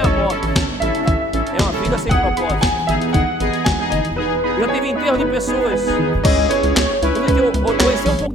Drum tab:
CC |----------------|----------------|----------------|x---------------|
HH |x-xxx-xxx-xxx-xx|x-xxx-xxx-xxx-xx|----------------|x-xxx-xxx-xxx-ox|
CP |----------------|----------------|----------------|----x-------x---|
SD |----o-------o---|----o-------o---|----------------|----o-------o---|
BD |o---o---o---o---|o---o---o---o---|----------------|o-------o-------|